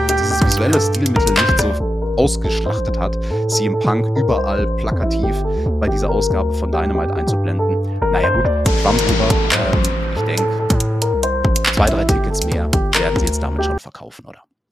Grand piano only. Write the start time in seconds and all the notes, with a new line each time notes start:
0.09 G4
0.31 G4
0.73 A4
1.16 A#4
1.37 C5
1.59 D5
1.80 A4
2.02 A#4
2.44 A4
2.66 C5
3.30 A4
3.52 A4
3.73 A4
4.16 A#4
4.37 C5
5.02 E4
5.23 G4
5.44 A4
5.87 G4
6.09 A#4
6.73 G4
6.95 G4
7.16 G4
7.59 A4
8.02 A#4
8.23 C5
8.45 D5
8.66 A4
8.88 A#4
9.30 A4
9.51 C5
10.16 A4
10.38 A4
10.59 A4
11.02 A#4
11.23 C5
11.87 E4
12.09 G4
12.30 A4
12.73 G4
12.94 A#4
13.58 G4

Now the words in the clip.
dieses visuelle ja. Stilmittel nicht so ausgeschlachtet hat, CM Punk überall plakativ bei dieser Ausgabe von Dynamite einzublenden. Naja, gut, schwamm drüber. Ähm, ich denke, zwei, drei Tickets mehr werden sie jetzt damit schon verkaufen, oder?